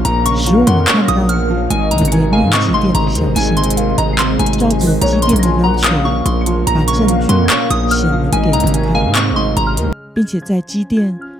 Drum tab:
HH |x-----x-----x-----x-----x-----x-----x-----------|x-----x-x-x-x-----------x-----------x-----x-----|x-----x-x-x-x-----x-----x-----x-x-x-x--x--o-----|x-----x-x-x-x-----------x-----------x-----x-----|
CP |------------------------x-----------------------|------------------------x-----------------------|------------------------x-----------------------|------------------------x-----------------------|

HH |x-----x-----x-----x-----x-----x-----x-----------|x-----x-x-x-x-----------x-----------x-----x-----|
CP |------------------------x-----------------------|------------------------x-----------------------|